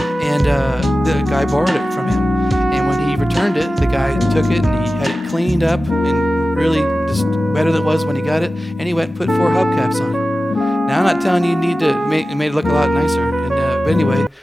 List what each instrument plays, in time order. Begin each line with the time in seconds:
Already playing: tine electric piano F3 G#3 B3 D#4, muted trumpet B4
0.22 muted fingered electric bass stroke, shaker
0.38 fingered electric bass B1, kick, shaker
0.80 fingered electric bass C#2, tine electric piano F#3 G#3 B3, muted trumpet G#4, closed hi-hat, shaker
0.85 tine electric piano D#4
1.05 shaker
1.25 muted trumpet F#4, shaker
1.48 shaker
1.67 finger snap, cross-stick, closed hi-hat, shaker
1.91 shaker
2.05 tine electric piano F#3 G#3
2.10 fingered electric bass B1, tine electric piano C#4, shaker
2.15 tine electric piano D#4
2.51 muted trumpet F#4, kick, closed hi-hat, shaker
2.76 shaker
2.92 shaker
3.18 fingered electric bass A#1, muted trumpet F4
3.34 finger snap, cross-stick, closed hi-hat, shaker
3.60 muted fingered electric bass stroke, shaker
3.76 fingered electric bass B1, kick, shaker
4.16 tine electric piano F#3 A#3
4.21 fingered electric bass G#1, tine electric piano B3, closed hi-hat, shaker
4.25 tine electric piano D4
4.32 tine electric piano D#4
4.43 shaker
4.63 muted trumpet D#4, kick, shaker
4.86 shaker
5.04 finger snap, cross-stick, closed hi-hat, shaker
5.29 shaker
5.47 fingered electric bass D2, shaker
5.68 shaker
5.87 tine electric piano D#2 F#3 A#3 C#4, muted trumpet A#4
5.92 tine electric piano D#4
5.98 tine electric piano F4
6.56 muted trumpet B4
6.75 muted trumpet C#5
7.11 tine electric piano G#2 F#3
7.16 tine electric piano G#3 B3, muted trumpet B4
7.20 tine electric piano D4
7.27 tine electric piano D#4
9.24 tine electric piano A2 F#3 B3 C#4, muted trumpet A4
9.29 tine electric piano E4
9.94 muted trumpet B4
10.13 muted trumpet C#5
10.51 tine electric piano G#3 A#3
10.55 tine electric piano C#4, muted trumpet G#4
10.60 tine electric piano F5
10.98 muted trumpet F4
11.40 muted trumpet F#4
11.81 muted trumpet G#4
12.63 tine electric piano D#2 F#3 A#3 C#4, muted trumpet A#4
12.68 tine electric piano F4
13.32 muted trumpet B4
13.50 muted trumpet C#5
13.87 tine electric piano G#2 F#3
13.92 tine electric piano G#3 B3, muted trumpet B4
13.97 tine electric piano D#4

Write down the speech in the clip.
and uh, the guy borrowed it from him. And when he returned it, the guy took it and he had it cleaned up and really just better than it was when he got it. And he went and put four hubcaps on it. Now, I'm not telling you you need to make it, it look a lot nicer. And, uh, but anyway,